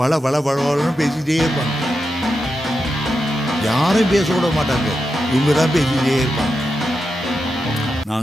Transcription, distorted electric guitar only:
1.38 1.79 D2 medium
1.38 1.80 D3 loud
1.81 2.21 F2 medium
1.81 2.22 F3 loud
2.23 2.42 D2 medium
2.23 2.43 D3 loud
2.43 2.84 C3 medium
2.43 2.84 C4 medium
2.86 3.05 D2 medium
2.86 3.06 D3 loud
3.06 3.47 D2 loud
3.06 3.48 D3 loud
3.48 3.88 F2 medium
3.48 3.89 F3 loud
3.89 4.09 D2 medium
3.89 4.10 D3 loud
4.11 4.51 C3 medium
4.11 4.52 C4 loud
4.51 4.71 D2 medium
4.51 4.72 D3 loud
4.72 5.13 D2 loud
4.72 5.14 D3 loud
5.14 5.55 F2 medium
5.14 5.56 F3 loud
5.56 5.76 D2 medium
5.56 5.77 D3 loud
5.77 6.18 C3 medium
5.77 6.19 C4 loud
6.18 6.38 D2 medium
6.18 6.39 D3 loud
6.39 6.81 D2 medium
6.39 6.81 D3 loud
6.81 7.22 F2 loud
6.81 7.23 F3 loud
7.23 7.64 F2 medium
7.23 7.65 F3 loud
7.65 7.85 D2 medium
7.65 7.86 D3 loud
7.86 8.03 C3 medium
7.86 8.03 C4 loud

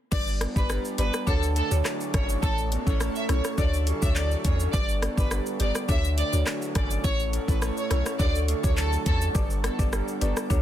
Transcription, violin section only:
0.12 0.24 D5 loud
0.56 0.67 B4 medium
0.99 1.11 B4 medium
1.27 1.39 A4 medium
1.56 1.68 A4 medium
2.14 2.26 C#5 medium
2.43 2.55 A4 loud
2.87 2.98 C#5 medium
3.16 3.27 E5 medium
3.29 3.41 C#5 medium
3.58 3.70 D5 medium
4.03 4.13 E5 medium
4.16 4.28 D5 medium
4.45 4.57 C#5 medium
4.74 4.86 D5 loud
5.18 5.29 B4 medium
5.60 5.72 D5 medium
5.89 6.01 E5 medium
6.18 6.30 D5 medium
6.76 6.88 D5 medium
7.04 7.16 C#5 loud
7.49 7.59 B4 medium
7.77 7.88 C#5 medium
7.91 8.03 C#5 medium
8.20 8.32 D5 medium
8.64 8.75 C#5 medium
8.78 8.90 A4 medium
9.06 9.18 A4 medium

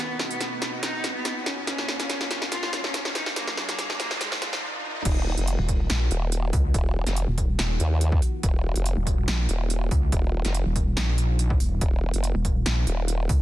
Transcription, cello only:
0.00 0.24 B3 loud
0.30 0.56 B3 medium
0.62 0.79 B3 medium
0.83 1.09 D#4 loud
1.15 1.41 B3 loud
1.46 1.64 C#4 medium
1.67 1.93 C#4 loud
2.00 2.25 C#4 medium
2.31 2.48 C#4 medium
2.52 2.78 F4 loud
2.84 3.10 C#4 loud
3.15 3.33 D#4 medium
3.36 3.62 A#3 loud
3.68 3.94 A#3 loud
4.00 4.17 A#3 medium
4.21 4.47 G#3 loud
4.53 4.63 F3 medium

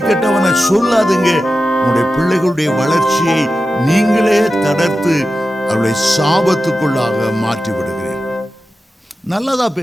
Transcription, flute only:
0.04 0.24 G5 medium
0.23 0.45 G#5 medium
0.43 0.62 F6 medium
0.63 0.69 D#6 medium
0.82 0.88 D6 medium
1.01 1.21 C6 medium
1.22 1.32 B5 medium
1.33 1.42 B5 medium
1.43 2.44 C6 medium
2.45 2.51 D5 soft
2.66 2.72 D#5 medium
2.87 3.26 C6 medium
3.27 3.33 G#5 medium
3.46 3.89 G5 soft
3.88 4.74 F5 medium
5.22 8.45 C5 soft

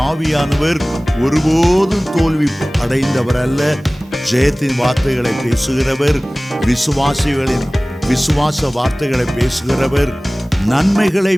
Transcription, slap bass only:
0.24 0.45 A#1 medium
0.52 0.73 D#2 loud
0.80 1.01 A#1 loud
1.08 1.29 D#2 medium
1.36 1.56 A#1 medium
1.63 1.74 D#2 loud
1.91 2.02 A#1 medium
2.19 2.30 G1 loud
2.47 2.68 G2 medium
2.74 2.95 G1 loud
3.02 3.23 G2 loud
3.30 3.51 G1 medium
3.58 3.79 G2 medium
3.86 3.97 G1 loud
4.13 4.24 C3 medium
4.41 4.52 C2 loud
4.69 4.90 C3 medium
4.97 5.18 C2 loud
5.25 5.45 C3 loud
5.52 5.73 C2 medium
5.80 6.01 C3 medium
6.08 6.19 C2 loud
6.36 6.56 C3 loud
6.63 6.74 F2 loud
6.91 7.12 F1 medium
7.19 7.40 F2 loud
7.47 7.67 F1 loud
7.74 7.95 F2 medium
8.02 8.23 F1 loud
8.30 8.41 F2 loud
8.58 8.69 F1 medium
8.86 8.97 D#2 loud
9.13 9.34 A#1 medium
9.41 9.62 D#2 loud
9.69 9.90 A#1 loud
9.97 10.18 D#2 medium
10.25 10.45 A#1 medium
10.52 10.63 D#2 loud
10.80 10.91 A#1 medium

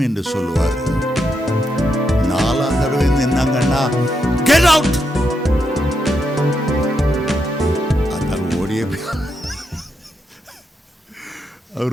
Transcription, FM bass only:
0.56 0.69 A1 loud
0.86 0.99 A1 loud
1.17 1.30 A1 loud
1.48 1.60 A2 medium
1.78 1.91 A1 loud
2.09 2.22 A2 loud
2.39 2.52 A1 medium
2.70 2.83 B1 medium
3.01 3.13 B1 loud
3.31 3.44 B1 loud
3.62 3.75 B1 loud
3.93 4.05 B2 loud
4.23 4.36 B1 loud
4.54 4.67 B2 loud
4.84 4.97 B1 medium
5.15 5.28 C2 medium
5.46 5.58 D2 loud
5.76 5.89 D2 loud
6.07 6.20 D2 loud
6.37 6.50 D3 loud
6.68 6.81 D2 loud
6.99 7.12 D3 loud
7.29 7.42 D2 loud
7.60 7.73 E2 medium
7.90 8.03 G1 loud
8.21 8.34 G1 loud
8.52 8.64 G1 loud
8.82 8.95 G2 loud
9.13 9.26 G1 loud
9.44 9.56 G2 loud
9.74 9.87 G1 medium
10.05 10.18 A1 medium

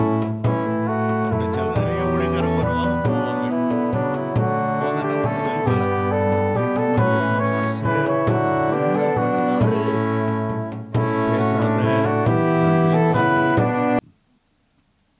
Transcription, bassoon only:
0.00 0.21 C#4 medium
0.44 0.85 E3 soft
0.89 1.31 A3 medium
1.32 1.77 A3 medium
1.75 1.99 G3 medium
1.97 2.21 F#3 soft
2.19 2.62 E3 medium
2.63 2.73 G3 medium
2.85 3.08 G3 medium
3.07 3.52 F#3 soft
3.51 3.73 E3 medium
3.71 3.95 D3 medium
3.93 4.82 F#3 soft
4.81 5.23 A3 medium
5.23 5.68 A3 medium
5.66 6.11 B3 medium
6.12 6.54 G3 medium
6.55 7.00 G3 medium
6.98 7.21 F#3 medium
7.20 7.62 E3 medium
7.85 8.30 E3 medium
8.29 8.74 F#3 medium
8.72 9.62 B3 medium
9.61 10.72 A3 medium
10.95 11.78 A3 medium
11.83 12.28 A3 medium
12.27 13.14 B3 medium
13.15 13.57 B3 medium
13.58 13.99 B3 medium

